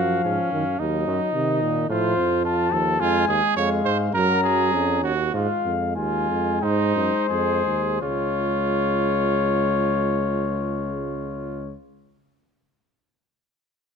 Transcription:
Already playing: bass trombone F#2, trombone F3, trumpet F#4, cornet F5
0.24 bass trombone G#2, trumpet C#4
0.52 bass trombone F#2, trombone D#3
0.79 bass trombone D#2, trombone F#3, trumpet D#4, cornet D#5
1.08 bass trombone F#2
1.34 bass trombone C3, trombone D#3
1.62 bass trombone A#2
1.89 bass trombone A2, trombone F3, trumpet F4, cornet C5
2.17 bass trombone F2
2.45 trumpet F4, cornet A5
2.72 bass trombone D#2, trumpet A4
3.00 bass trombone F2, trombone G#3, trumpet F4, cornet G#5
3.28 bass trombone D#2, trumpet G#4
3.57 bass trombone F2, trombone G#3, trumpet C#5, cornet F5
3.85 bass trombone G#2, trumpet C5
4.13 bass trombone F#2, trombone F#3, trumpet A#4, cornet A#5
4.44 trumpet G#4
4.72 bass trombone F2, trombone C#4
5.03 bass trombone D#2, trumpet F#4
5.33 bass trombone G#2, trombone G#3, trumpet F4, cornet F5
5.65 bass trombone F2
5.96 bass trombone D#2, trumpet F4, cornet G#5
6.29 bass trombone F2
6.62 bass trombone G#2, trumpet D#4, cornet C5
6.96 bass trombone F#2
7.29 bass trombone F2, trumpet G#4
7.66 bass trombone D#2
8.02 bass trombone C#2, trombone G#3, trumpet F4, cornet C#5

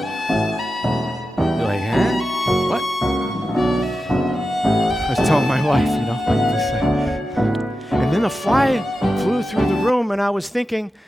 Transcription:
0.03 violin A5
0.29 upright piano A1 A2 E3 A3 C#4 F#4, double bass A1
0.59 violin B5
0.84 double bass E1, upright piano E1 E2 E3 A3 C#4 F#4
1.38 double bass E2, upright piano E2 E3 G3 B3 G4, violin G5
1.65 violin A5
1.92 double bass B1, upright piano B1 B2 E3 G3 B3 G4, violin B5
2.19 violin C#6
2.47 double bass F#1, upright piano F#2 C#3 F#3 A#3 F#4
2.75 violin C#6
3.01 upright piano C#2 C#3 F#3 A#3 F#4, double bass C#2
3.29 double bass A1
3.35 upright piano G#1
3.42 upright piano A1
3.49 upright piano A#1
3.54 upright piano B1 B2 D3 F#3 B3 F#4, double bass B1, violin D5
3.82 violin E5
4.10 double bass F#1, upright piano F#1 F#2 D3 F#3 B3 F#4
4.36 violin F#5
4.64 double bass A1, upright piano A1 A2 E3 A3 C#4 G4
4.90 violin G5
5.18 upright piano E1 E2 E3 A3 C#4 G4, double bass E1, violin A5
5.72 double bass D2, upright piano D2 D3 A3 B3 F#4, violin F#5
6.26 upright piano A1 A2 D3 A3 B3 F#4, double bass A1, clarinet B4
6.53 clarinet C#5
6.81 upright piano D2 D3 A3 B3 F#4, double bass D2, clarinet D5
7.08 clarinet C#5
7.36 upright piano A1 A2 D3 A3 B3 F#4, double bass A1, clarinet B4
7.91 upright piano D2 D3 F#3 A3 F#4, double bass D2, string section A3 D4 F#4, violin D5
8.46 upright piano A1 A2 D3 F#3 A3 F#4, double bass A1, string section A3 D4 F#4
8.75 violin F#5
9.01 upright piano G1 G2 D3 G3 B3 G4, double bass G1, string section B3 D4 G4, violin G5
9.56 upright piano D2 D3 G3 B3 G4, double bass D2, string section B3 D4 G4, violin A5

